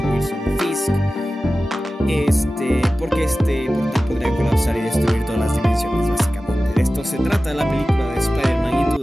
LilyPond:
<<
  \new Staff \with { instrumentName = "String machine" } { \time 4/4 \key d \minor \tempo 4 = 107 <g' d'' bes'' d'''>1 | <f' d'' a'' d'''>1~ | <f' d'' a'' d'''>1 | <g' e'' c''' e'''>1 | }
  \new Staff \with { instrumentName = "Clean electric guitar" } { \time 4/4 \key d \minor g'2.~ g'8 r8 | r4. c''4. r8 bes'8 | a'2 f'4 r4 | r4. e'8 g'8 g'8 e'8 f'8 | }
  \new Staff \with { instrumentName = "Synth stab" } { \time 4/4 \key d \minor <g bes d' a'>8 <g bes d' g'>8 <g bes d' g'>8 <g bes d' g'>8 <g bes d' g'>8 <g bes d' e'>8 <g bes d' g'>8 <g bes d' f'>8 | <f a d' f'>8 <f a d' f'>8 <f a d' f'>8 <f a d' f'>8 <f a d' e'>8 <f a d' f'>8 <f a d' f'>8 <f a d' f'>8 | <f a d' f'>8 <f a d' f'>8 <f a d' f'>8 <f a d' e'>8 <f a d' f'>8 <f a d' f'>8 <f a d' f'>8 <f a d' f'>8 | <e g c' e'>8 <e g c' e'>8 <e g c' e'>8 <e g c' e'>8 <e g c' e'>8 <e g c' e'>8 <e g c' e'>8 <e g c' e'>8 | }
  \new Staff \with { instrumentName = "Analog synth bass" } { \clef bass \time 4/4 \key d \minor g,,8 r16 g,,16 r8 g,,8 r8 f,,8 r8 cis,8 | d,8 r16 d,16 r8 c,8 r8 d,8 r16 c,16 c,16 cis,16 | d,8 r16 d,16 r8 d,8 r8 a,,8 r8 b,,8 | c,8 r16 c,16 r8 g,,8 r8 a,,8 r16 g,,16 bes,,16 b,,16 | }
  \new DrumStaff \with { instrumentName = "Drums" } \drummode { \time 4/4 r4 hc4 r4 hc16 hc8. | bd4 <hc bd>4 bd4 <hc bd>4 | bd4 <hc bd>4 bd4 <hc bd>4 | bd4 <hc bd>4 bd4 <hc bd>4 | }
>>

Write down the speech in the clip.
Wilson Fisk. Este, porque este portal podría colapsar y destruir todas las dimensiones, básicamente. De esto se trata la película de Spider-Man Into